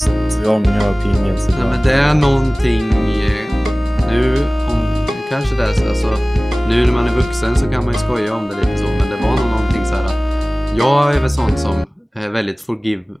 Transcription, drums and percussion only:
0.07 kick, closed hi-hat
0.29 closed hi-hat
0.44 closed hi-hat
0.64 kick, closed hi-hat
0.80 cross-stick, closed hi-hat
1.00 closed hi-hat
1.14 kick, closed hi-hat
1.37 closed hi-hat
1.49 kick, closed hi-hat
1.73 closed hi-hat
1.83 kick, closed hi-hat
2.09 closed hi-hat
2.21 cross-stick, closed hi-hat
2.44 closed hi-hat
2.55 closed hi-hat
2.79 closed hi-hat
2.92 kick, closed hi-hat
3.14 closed hi-hat
3.28 kick, closed hi-hat
3.49 closed hi-hat
3.65 cross-stick, closed hi-hat
3.85 closed hi-hat
3.99 kick, closed hi-hat
4.22 closed hi-hat
4.36 closed hi-hat
4.59 closed hi-hat
4.69 closed hi-hat
4.95 closed hi-hat
5.07 cross-stick, closed hi-hat
5.30 closed hi-hat
5.41 closed hi-hat
5.65 closed hi-hat
5.78 kick, closed hi-hat
6.00 closed hi-hat
6.15 closed hi-hat
6.36 kick, closed hi-hat
6.51 cross-stick, closed hi-hat
6.71 closed hi-hat
6.85 kick, cross-stick, closed hi-hat
7.08 closed hi-hat
7.20 kick, closed hi-hat
7.45 closed hi-hat
7.55 kick, closed hi-hat
7.81 closed hi-hat
7.93 cross-stick, closed hi-hat
8.16 closed hi-hat
8.26 closed hi-hat
8.51 closed hi-hat
8.63 kick, closed hi-hat
8.86 closed hi-hat
9.00 kick, closed hi-hat
9.22 closed hi-hat
9.36 cross-stick, closed hi-hat
9.57 closed hi-hat
9.71 kick, closed hi-hat
9.94 closed hi-hat
10.08 closed hi-hat
10.31 closed hi-hat
10.41 closed hi-hat
10.67 closed hi-hat
10.79 cross-stick, closed hi-hat
11.02 closed hi-hat
11.12 closed hi-hat
11.37 cross-stick, closed hi-hat
11.49 kick, closed hi-hat
11.71 closed hi-hat

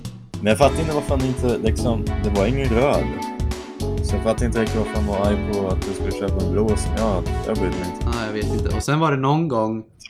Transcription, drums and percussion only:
0.05 closed hi-hat, mid tom
0.34 closed hi-hat, floor tom
0.51 closed hi-hat, floor tom
0.62 kick, closed hi-hat, crash, tambourine
0.91 closed hi-hat, tambourine
1.09 kick, closed hi-hat
1.20 snare, clap, closed hi-hat, tambourine
1.49 closed hi-hat, tambourine
1.67 kick, closed hi-hat
1.78 closed hi-hat, tambourine
2.07 kick, closed hi-hat
2.24 kick, closed hi-hat
2.35 snare, clap, closed hi-hat, tambourine
2.64 kick, open hi-hat, tambourine
2.82 closed hi-hat
2.93 closed hi-hat, tambourine
3.22 closed hi-hat, tambourine
3.40 kick, closed hi-hat
3.51 snare, clap, closed hi-hat, tambourine
3.80 closed hi-hat, tambourine
3.98 kick, closed hi-hat
4.09 kick, closed hi-hat, tambourine
4.38 kick, closed hi-hat
4.56 closed hi-hat
4.67 snare, clap, closed hi-hat, tambourine
4.95 kick, open hi-hat, tambourine
5.13 closed hi-hat
5.24 kick, closed hi-hat, tambourine
5.53 closed hi-hat, tambourine
5.70 kick, closed hi-hat
5.82 snare, clap, closed hi-hat, tambourine
6.11 closed hi-hat, tambourine
6.28 kick, closed hi-hat
6.40 closed hi-hat, tambourine
6.69 kick, closed hi-hat
6.86 kick, closed hi-hat
6.97 snare, clap, closed hi-hat, tambourine
7.26 kick, open hi-hat, tambourine
7.44 closed hi-hat
7.55 closed hi-hat, tambourine
7.72 snare
7.84 closed hi-hat, tambourine
8.01 kick, closed hi-hat
8.13 snare, clap, closed hi-hat, tambourine
8.42 open hi-hat, tambourine
8.59 kick, closed hi-hat
8.70 kick, closed hi-hat, tambourine

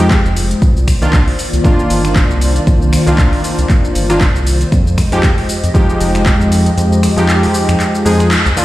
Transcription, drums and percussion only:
0.11 kick, clap, closed hi-hat, shaker
0.26 shaker
0.37 open hi-hat, shaker
0.51 closed hi-hat, shaker
0.62 kick, closed hi-hat, shaker
0.77 shaker
0.88 finger snap, kick, open hi-hat, shaker
1.02 closed hi-hat, shaker
1.13 kick, clap, closed hi-hat, shaker
1.28 open hi-hat
1.39 open hi-hat, shaker
1.53 closed hi-hat, shaker
1.65 kick, closed hi-hat, shaker
1.79 shaker
1.90 open hi-hat, shaker
2.05 finger snap, closed hi-hat, shaker
2.16 kick, clap, closed hi-hat, shaker
2.31 shaker
2.41 open hi-hat, shaker
2.56 closed hi-hat, shaker
2.67 kick, closed hi-hat, shaker
2.82 shaker
2.93 finger snap, open hi-hat, shaker
3.07 closed hi-hat, shaker
3.18 kick, clap, closed hi-hat, shaker
3.33 open hi-hat
3.44 open hi-hat, shaker
3.59 closed hi-hat, shaker
3.70 kick, clap, closed hi-hat, shaker
3.85 shaker
3.95 open hi-hat, shaker
4.10 finger snap, closed hi-hat, shaker
4.21 kick, clap, closed hi-hat, shaker
4.36 shaker
4.47 open hi-hat, shaker
4.61 closed hi-hat, shaker
4.72 kick, closed hi-hat, shaker
4.87 shaker
4.98 finger snap, kick, open hi-hat, shaker
5.12 closed hi-hat, shaker
5.23 kick, clap, closed hi-hat, shaker
5.38 open hi-hat
5.49 open hi-hat, shaker
5.64 closed hi-hat, shaker
5.75 kick, closed hi-hat, shaker
5.90 shaker
6.00 open hi-hat, shaker
6.15 finger snap, closed hi-hat, shaker
6.26 kick, clap, closed hi-hat, shaker
6.41 shaker
6.52 open hi-hat, shaker
6.66 closed hi-hat, shaker
6.78 closed hi-hat, shaker
6.92 shaker
7.03 finger snap, open hi-hat, shaker
7.18 closed hi-hat, shaker
7.29 clap, closed hi-hat, shaker
7.43 open hi-hat, shaker
7.54 open hi-hat, shaker
7.69 finger snap, closed hi-hat, shaker
7.80 clap, closed hi-hat, shaker
7.95 shaker
8.06 open hi-hat, shaker
8.20 finger snap, closed hi-hat, shaker
8.31 clap, closed hi-hat, shaker
8.46 shaker
8.57 open hi-hat, shaker

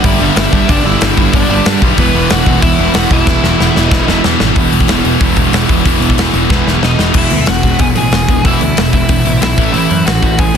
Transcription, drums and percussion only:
0.04 kick, open hi-hat
0.36 snare, open hi-hat
0.53 kick
0.69 kick, open hi-hat
1.01 snare, open hi-hat
1.17 kick
1.33 kick, open hi-hat
1.65 snare, open hi-hat
1.82 kick
1.98 kick, open hi-hat
2.30 snare, open hi-hat
2.46 kick
2.62 kick, open hi-hat
2.94 snare, open hi-hat
3.11 kick
3.27 kick, snare
3.44 snare
3.60 snare
3.76 snare
3.91 kick, snare
4.08 snare
4.24 snare
4.40 snare
4.56 kick, open hi-hat
4.73 open hi-hat
4.80 kick
4.88 snare, open hi-hat
5.05 open hi-hat
5.21 kick, open hi-hat
5.36 kick, open hi-hat
5.53 snare, open hi-hat
5.69 kick, open hi-hat
5.86 kick, open hi-hat
6.02 open hi-hat
6.10 kick
6.18 snare, open hi-hat
6.34 open hi-hat
6.50 kick, snare
6.67 snare
6.83 snare
6.99 snare
7.14 kick, crash
7.30 open hi-hat
7.46 snare, open hi-hat
7.63 kick, open hi-hat
7.79 kick, open hi-hat
7.96 open hi-hat
8.12 snare, open hi-hat
8.28 kick, open hi-hat
8.45 kick, open hi-hat
8.61 open hi-hat
8.77 snare, open hi-hat
8.93 kick, open hi-hat
9.09 kick, open hi-hat
9.26 open hi-hat
9.42 snare, open hi-hat
9.58 kick, open hi-hat
9.74 open hi-hat
9.91 open hi-hat
10.07 snare, open hi-hat
10.23 kick, open hi-hat
10.39 kick, open hi-hat

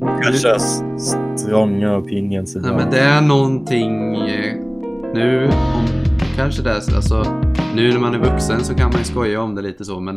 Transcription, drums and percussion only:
5.51 kick, closed hi-hat, crash
5.87 closed hi-hat
6.05 kick, closed hi-hat
6.19 finger snap, snare, closed hi-hat
6.56 closed hi-hat
6.88 kick, snare, closed hi-hat
7.06 kick
7.24 closed hi-hat
7.43 kick
7.55 finger snap, snare, closed hi-hat
7.91 closed hi-hat
8.24 kick, closed hi-hat
8.59 closed hi-hat
8.78 kick, closed hi-hat
8.92 finger snap, snare, closed hi-hat

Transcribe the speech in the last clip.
Kanske s- stronga opinions Nej ibland. men det är någonting eh, nu om, kanske det är, alltså nu när man är vuxen så kan man ju skoja om det lite så men